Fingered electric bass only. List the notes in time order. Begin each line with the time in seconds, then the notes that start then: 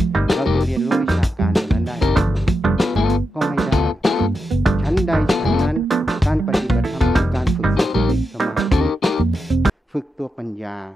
0.15 G1
0.47 F1
1.09 F2
1.41 F2
1.71 F2
2.02 F#1
2.17 G1
2.64 F1
2.79 muted fingered electric bass stroke
2.95 G1
3.59 muted fingered electric bass stroke
3.73 D2
4.21 G2
4.52 F#1
5.14 G1
5.45 F1
6.07 muted fingered electric bass stroke
6.22 G1
6.54 muted fingered electric bass stroke
6.70 B1
7.01 E1
7.16 F1
7.64 G1
7.78 muted fingered electric bass stroke
7.95 A#1
8.57 muted fingered electric bass stroke
8.72 D#2
9.20 F2
9.50 E1
9.66 F1